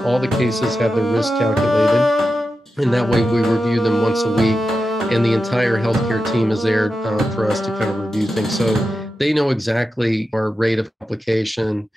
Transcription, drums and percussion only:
0.01 darbuka ka
0.31 riq, frame drum, darbuka dum
0.47 riq, darbuka ka
0.63 riq, darbuka tek, frame drum
1.57 riq, frame drum, darbuka dum
1.88 riq, darbuka tek, frame drum
2.19 riq, darbuka tek, frame drum
2.66 riq
2.81 riq, darbuka ka
3.12 riq, darbuka dum, frame drum
3.28 riq, darbuka ka
3.43 riq, darbuka tek, frame drum
4.37 riq, darbuka dum, frame drum
4.68 riq, darbuka tek, frame drum
5.00 riq, darbuka tek, frame drum
5.47 riq
5.63 riq, darbuka ka
5.93 riq, frame drum, darbuka dum
6.09 riq, darbuka ka
6.25 riq, darbuka tek, frame drum
6.56 riq, darbuka ka
7.19 riq, frame drum, darbuka dum
7.50 riq, darbuka tek, frame drum
7.81 riq, darbuka tek, frame drum
7.98 darbuka ka
8.13 riq
8.21 riq
8.29 riq, darbuka ka
8.36 riq
8.44 riq
8.52 riq
8.60 riq
8.67 riq
8.75 riq, frame drum, darbuka dum

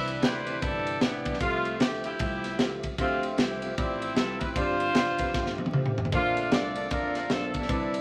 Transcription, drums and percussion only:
0.08 ride
0.22 snare, ride
0.47 ride
0.62 kick, ride
0.87 ride
1.01 snare, ride
1.25 kick, ride
1.33 snare
1.41 kick, ride
1.65 ride
1.80 snare, ride
2.04 ride
2.19 kick, ride
2.44 snare, ride
2.59 snare, ride
2.83 kick, ride
2.98 kick, ride
3.23 ride
3.38 snare, ride
3.62 ride
3.78 kick, ride
4.02 ride
4.16 snare, ride
4.41 kick, ride
4.56 kick, ride
4.80 ride
4.95 snare, ride
5.18 kick, ride
5.34 kick, snare
5.46 snare
5.58 high tom
5.66 high tom
5.73 mid tom
5.86 mid tom
5.98 floor tom
6.05 floor tom
6.12 kick, ride
6.37 ride
6.52 snare, ride
6.75 ride
6.91 kick, ride
7.15 snare, ride
7.30 snare, ride
7.54 kick, ride
7.62 snare
7.69 kick, ride
7.94 ride

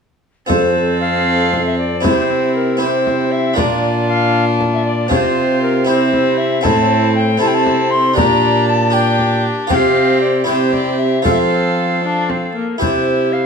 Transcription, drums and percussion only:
0.50 frame drum
1.53 frame drum
2.04 frame drum
3.07 frame drum
3.58 frame drum
4.61 frame drum
5.11 frame drum
6.13 frame drum
6.65 frame drum
7.67 frame drum
8.17 frame drum
9.19 frame drum
9.70 frame drum
10.73 frame drum
11.25 frame drum
12.30 frame drum
12.82 frame drum

